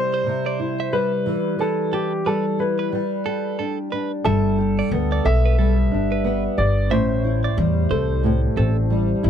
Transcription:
0.00 0.25 C3 medium
0.00 0.92 G3 medium
0.00 1.34 C4 medium
0.00 0.59 E4 medium
0.00 0.96 C5 loud
0.00 1.34 C5 medium
0.14 0.26 C5 medium
0.26 1.34 C3 medium
0.46 0.59 D5 medium
0.59 1.34 E4 medium
0.80 1.11 E5 medium
0.93 2.25 G3 medium
0.93 1.61 B4 medium
1.26 1.58 E3 medium
1.59 3.00 E3 medium
1.59 1.91 A4 medium
1.59 5.09 B4 medium
1.92 3.25 G4 medium
1.92 2.27 G4 medium
1.92 2.12 A4 medium
2.26 2.92 G3 medium
2.26 2.61 A4 medium
2.26 2.45 B4 medium
2.59 3.00 E4 medium
2.59 3.55 B4 medium
2.79 2.92 B4 medium
2.92 4.24 G3 medium
3.25 4.58 G4 medium
3.25 3.57 A4 medium
3.59 3.92 D4 medium
3.59 3.78 A4 medium
3.92 5.91 D4 soft
3.92 4.11 B4 medium
4.24 4.80 G1 medium
4.24 5.58 G3 medium
4.24 5.21 A4 medium
4.24 4.57 E5 medium
4.58 6.57 G4 medium
4.79 4.91 D5 medium
4.91 5.19 D2 medium
4.91 6.23 B3 medium
5.12 5.24 D5 medium
5.24 5.92 B1 medium
5.24 7.60 A4 medium
5.24 6.62 E5 medium
5.46 5.58 B4 medium
5.58 7.57 G3 medium
5.58 5.77 A4 medium
5.92 6.46 G1 medium
5.92 6.99 D4 medium
6.12 6.43 B4 medium
6.24 6.99 B3 medium
6.57 6.91 G1 medium
6.57 7.24 G4 medium
6.57 6.92 D5 medium
6.90 7.46 A1 medium
6.90 8.22 A2 medium
6.90 9.20 C5 medium
6.90 7.23 E5 medium
7.24 9.22 E4 medium
7.44 7.57 D5 medium
7.57 7.85 E2 medium
7.57 8.89 G3 medium
7.90 8.45 C2 medium
7.90 9.29 A4 medium
7.90 8.41 C5 medium
8.23 9.29 A2 medium
8.56 9.12 A1 medium
8.56 9.29 C4 medium
8.56 8.76 A4 medium
8.90 9.29 G3 medium
9.23 9.29 G1 medium
9.23 9.29 E4 medium

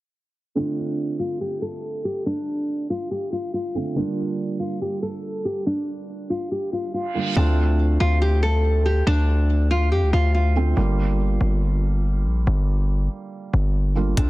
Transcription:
0.55 3.71 D3 medium
0.55 3.71 A3 medium
0.55 3.71 C4 medium
0.55 1.16 D4 loud
0.55 3.72 F4 medium
1.19 1.37 F4 medium
1.41 1.59 G4 medium
1.62 2.02 A4 medium
2.05 2.23 G4 medium
2.26 2.86 D4 loud
2.90 3.08 F4 medium
3.11 3.29 G4 medium
3.32 3.50 F4 medium
3.54 3.94 F4 medium
3.75 3.93 D3 soft
3.75 3.96 A3 soft
3.75 3.96 C4 soft
3.75 3.96 F4 medium
3.95 7.11 D3 medium
3.95 7.11 G3 medium
3.95 7.11 A#3 medium
3.95 4.56 D4 loud
3.95 7.12 F4 medium
4.59 4.78 F4 medium
4.82 5.00 G4 medium
5.02 5.42 A4 medium
5.45 5.63 G4 medium
5.66 6.26 D4 loud
6.30 6.48 F4 medium
6.51 6.69 G4 medium
6.51 reverse cymbal medium
6.73 6.91 F4 medium
6.94 7.34 F4 medium
7.14 7.34 D3 soft
7.14 7.36 G3 soft
7.14 7.36 A#3 soft
7.14 7.37 F4 medium
7.36 7.98 D2 loud
7.36 10.51 D3 medium
7.36 10.52 A3 medium
7.36 10.52 C4 medium
7.36 7.97 D4 loud
7.36 10.53 F4 medium
8.00 9.03 D2 loud
8.00 8.18 F4 medium
8.22 8.40 G4 medium
8.43 8.83 A4 medium
8.86 9.04 G4 medium
9.07 9.93 D2 loud
9.07 9.67 D4 loud
9.71 9.89 F4 medium
9.92 10.04 F2 loud
9.92 10.10 G4 medium
10.02 10.13 D2 loud
10.13 10.74 D2 loud
10.13 10.31 F4 medium
10.34 10.74 F4 medium
10.56 10.74 D3 soft
10.56 10.77 A3 soft
10.56 10.77 C4 soft
10.56 10.77 F4 medium
10.76 11.38 G1 loud
10.76 13.91 D3 medium
10.76 13.92 G3 medium
10.76 13.92 A#3 medium
10.76 13.93 F4 medium
11.41 12.27 G1 loud
12.26 12.46 A#1 loud
12.47 13.08 G1 loud
13.54 14.15 G1 loud
13.95 14.15 D3 soft
13.95 14.17 G3 soft
13.95 14.17 A#3 soft
13.95 14.18 F4 medium
14.17 14.29 D2 loud
14.17 14.29 D3 medium
14.17 14.29 A3 medium
14.17 14.29 C4 medium
14.17 14.29 D4 loud
14.17 14.29 F4 medium
14.17 kick loud
14.17 closed hi-hat medium

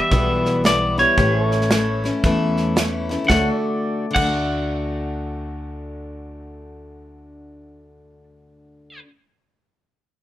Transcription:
0.00 0.11 E3 soft
0.00 0.12 G3 soft
0.00 0.11 B3 soft
0.00 0.11 E4 soft
0.00 1.15 G4 medium
0.00 1.16 B4 medium
0.00 0.61 E5 medium
0.11 1.03 B1 medium
0.11 0.64 E2 medium
0.11 0.65 B2 medium
0.11 0.63 E3 medium
0.11 0.64 G3 medium
0.11 0.65 B3 medium
0.11 0.65 E4 medium
0.11 kick loud
0.11 snare soft
0.45 snare soft
0.64 0.97 E3 medium
0.64 0.98 G3 medium
0.64 0.98 B3 medium
0.64 0.97 E4 medium
0.64 0.96 D5 medium
0.64 snare loud
0.64 hi-hat pedal medium
0.98 1.17 E3 soft
0.98 1.18 G3 soft
0.98 1.18 B3 medium
0.98 1.17 E4 medium
0.98 3.07 C#5 medium
0.98 snare soft
1.18 2.09 A1 medium
1.18 1.71 A2 medium
1.18 1.69 E3 medium
1.18 1.70 A3 medium
1.18 1.71 C#4 medium
1.18 1.72 E4 medium
1.18 1.44 G4 medium
1.18 1.44 B4 medium
1.18 kick loud
1.18 snare soft
1.44 3.28 A4 medium
1.44 3.28 C#5 medium
1.51 snare soft
1.61 snare soft
1.70 2.04 E3 medium
1.70 2.04 A3 medium
1.70 2.04 C#4 medium
1.70 2.02 E4 medium
1.70 snare loud
1.70 hi-hat pedal medium
2.04 2.23 A3 soft
2.04 2.24 C#4 medium
2.04 2.23 E4 soft
2.04 snare soft
2.24 3.15 E2 medium
2.24 2.77 A2 medium
2.24 2.75 E3 medium
2.24 2.76 A3 medium
2.24 2.77 C#4 medium
2.24 2.78 E4 medium
2.24 kick loud
2.24 snare soft
2.57 snare soft
2.76 3.10 E3 medium
2.76 3.10 A3 medium
2.76 3.10 C#4 medium
2.76 3.08 E4 medium
2.76 snare loud
2.76 hi-hat pedal medium
3.09 3.29 A3 medium
3.09 3.30 C#4 medium
3.09 3.29 E4 medium
3.09 snare soft
3.24 4.05 D3 medium
3.28 3.48 D2 medium
3.28 4.05 A3 medium
3.28 8.23 A4 medium
3.28 3.54 C#5 medium
3.28 3.48 F#5 medium
3.28 kick loud
3.28 snare medium
3.36 4.05 D4 medium
3.40 4.05 F#4 medium
3.54 8.24 D5 medium
4.11 9.02 D3 medium
4.11 8.99 F#5 medium
4.16 9.00 D2 medium
4.16 9.05 A3 medium
4.16 kick medium
4.16 crash medium
4.22 9.07 D4 medium
4.27 9.10 F#4 medium

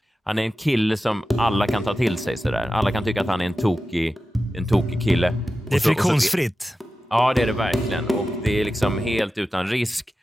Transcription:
0.36 kendang slap soft
1.11 kendang slap soft
1.30 kendang high soft
1.30 kendang low soft
1.69 kendang high soft
1.69 kendang low soft
1.88 kendang slap soft
2.07 kendang high soft
2.26 kendang slap soft
2.45 kendang low soft
2.64 kendang slap soft
2.82 kendang high soft
2.82 kendang low soft
3.20 kendang high soft
3.40 kendang slap soft
3.58 kendang high soft
3.78 kendang slap soft
4.16 kendang slap soft
4.35 kendang low soft
4.73 kendang high soft
4.73 kendang low soft
4.92 kendang slap soft
5.10 kendang high soft
5.10 kendang low soft
5.30 kendang slap soft
5.48 kendang low soft
5.67 kendang slap soft
6.80 kendang slap soft
7.18 kendang slap soft
7.37 kendang high soft
7.37 kendang low soft
7.73 kendang high medium
7.73 kendang low medium
7.92 kendang slap soft
8.10 kendang high medium
8.28 kendang slap soft
8.46 kendang low soft
8.65 kendang slap soft
8.83 kendang high soft
8.83 kendang low soft
9.19 kendang high soft

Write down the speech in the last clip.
Han är en kille som alla kan ta till sig. Sådär. Alla kan tycka att han är en tokig, en tokig kille. Det är så- så- friktionsfritt. Ja, det är det verkligen. Och det är liksom helt utan risk.